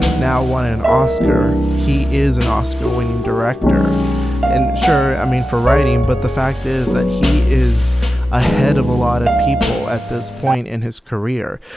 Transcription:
0.00 1.17 C#2 medium
0.00 1.23 D#3 soft
0.00 1.19 E3 soft
0.00 1.21 F#3 soft
0.00 1.22 B3 soft
0.00 0.88 F#5 medium
0.00 brush sweep soft
0.00 snare soft
0.00 hi-hat pedal soft
0.84 3.23 A#4 medium
0.84 3.21 E5 medium
1.20 3.21 C2 medium
1.20 3.62 E3 soft
1.20 3.62 G3 soft
1.20 3.63 A#3 soft
1.20 brush sweep soft
1.25 3.64 D4 soft
2.41 3.22 E4 soft
2.41 brush sweep soft
2.41 snare soft
2.41 hi-hat pedal soft
2.85 3.47 F#4 soft
3.24 3.87 G4 soft
3.24 muted upright bass stroke soft
3.61 5.61 B1 medium
3.61 8.42 D#3 soft
3.61 6.85 F#3 soft
3.61 8.43 G#3 soft
3.61 brush sweep soft
3.66 8.44 C#4 soft
4.43 4.84 F5 medium
4.82 5.62 F#5 medium
4.82 brush sweep soft
4.82 snare soft
4.82 hi-hat pedal soft
5.64 6.00 C2 medium
5.64 8.02 C#5 medium
5.70 8.03 G#4 soft
6.03 7.19 F#1 medium
6.03 brush sweep soft
6.87 8.43 F#3 soft
6.87 8.44 B3 soft
7.23 8.38 B1 medium
7.23 brush sweep soft
7.23 snare soft
7.23 hi-hat pedal soft
8.02 snare soft
8.41 9.58 C#2 medium
8.41 10.55 D#3 soft
8.41 10.55 F3 soft
8.41 10.55 G#3 soft
8.41 brush sweep soft
8.41 snare soft
8.45 10.55 B3 soft
9.26 10.49 F5 medium
9.61 10.55 G#2 medium
9.61 brush sweep soft
9.61 snare soft
9.61 hi-hat pedal soft
10.47 10.55 G5 medium

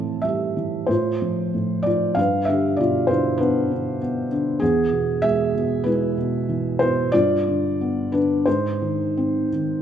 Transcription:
0.00 0.86 A2 medium
0.00 0.55 E3 soft
0.00 0.19 C4 medium
0.00 0.24 A4 medium
0.22 0.88 G3 soft
0.22 0.86 G4 medium
0.22 0.91 E5 medium
0.57 0.89 E3 soft
0.87 1.53 A2 medium
0.87 1.88 C5 medium
0.91 1.83 F4 medium
1.22 1.84 F3 soft
1.54 2.16 A2 soft
1.83 2.17 F3 soft
1.83 2.16 F4 medium
1.83 2.17 D5 medium
2.15 4.57 G2 medium
2.15 2.47 B4 medium
2.15 2.48 F5 medium
2.45 3.08 D3 medium
2.45 2.79 E5 medium
2.49 2.78 G4 medium
2.77 3.97 B2 soft
2.77 3.08 F4 medium
2.77 3.09 D5 medium
3.07 3.70 D3 medium
3.07 3.39 E4 medium
3.07 3.37 C5 medium
3.38 4.00 B3 medium
3.38 4.27 D4 medium
3.38 4.26 B4 medium
3.72 4.31 D3 medium
4.02 4.60 B3 soft
4.32 4.61 D3 medium
4.60 7.09 E2 medium
4.60 5.19 B3 medium
4.60 5.23 G#4 medium
4.92 5.53 B2 soft
5.22 5.85 G#3 medium
5.22 5.82 G#4 medium
5.22 5.87 E5 loud
5.55 6.16 B2 medium
5.84 7.10 G#3 medium
5.84 6.77 E4 medium
5.84 6.83 B4 medium
6.17 6.80 B2 medium
6.49 7.12 E3 medium
6.79 7.13 B2 medium
6.79 7.11 E4 medium
6.79 7.13 C5 medium
7.12 8.43 G2 medium
7.12 8.09 F4 medium
7.12 8.15 D5 loud
7.48 8.12 D3 medium
7.81 8.45 B3 medium
8.12 8.46 D3 medium
8.12 8.45 D4 medium
8.12 8.47 B4 medium
8.46 9.82 G#2 medium
8.46 9.48 D#4 medium
8.46 9.47 C5 medium
8.82 9.51 D#3 medium
9.17 9.82 C4 medium
9.53 9.82 D#3 medium

